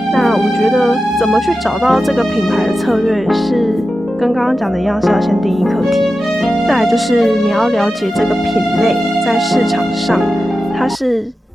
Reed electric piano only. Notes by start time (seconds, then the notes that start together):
Already playing: F3 G#3 A#3 C#4 G#4
0.14 F3 G#3 A#3 C#4 G4
0.24 G#4
1.90 F3 G#3 C4 D#4 G#4
2.47 F3 G#3 C4 D#4 G4
2.58 G#4
3.26 F3 G#3 C4 D#4 G#4
3.89 A#4
4.08 C5
4.47 D#5
4.66 F5
4.86 D#5
5.03 F3 G#3 A#3 C#4 G#4
5.62 F3 G#3 A#3 C#4 G#4
6.40 F3 G#3 A#3 C#4 A#4
8.15 F3 G#3 C4 D#4 G#4
8.74 F3 G#3 C4 D#4
8.78 G#4
9.34 G#5
9.51 F3 G#3 C4 D#4 G#4
9.73 F5
10.10 F3 G#3 C4 D#4
10.14 G4
10.20 G#4
10.51 G5
10.71 G#5
10.90 A#5